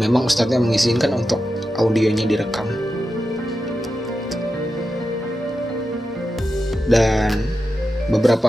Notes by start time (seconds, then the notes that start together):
Already playing: G2 D3 G3 A#3 D4 A#4 D5
0.16 D4
0.39 A#3 C5
0.61 G3 D5
0.84 D3 A#4
1.08 G3 C5
1.31 A#3 A#4
1.54 D4
1.65 D5
1.77 D5
2.00 D4 A#4
2.23 A#3
2.46 G3
2.69 A#2 D3 A#3 G4 C5
2.92 F3
3.03 A4
3.16 A#3
3.38 C4 A#4
3.61 D4
3.85 C4
4.08 A#3 C5
4.31 F3 D5
4.53 D3 A#4
4.77 F3 C5
5.00 A#3 A#4
5.23 C4
5.35 D5
5.46 D4
5.69 C4 A#4
5.92 A#3
6.15 F3 C5
6.38 G1 G4, kick, crash
6.73 G1 A4, kick
7.08 A#4
7.31 clap
7.77 A1 C5
8.00 D5
8.23 A#4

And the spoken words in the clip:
memang ustadznya mengizinkan untuk audionya direkam. Dan beberapa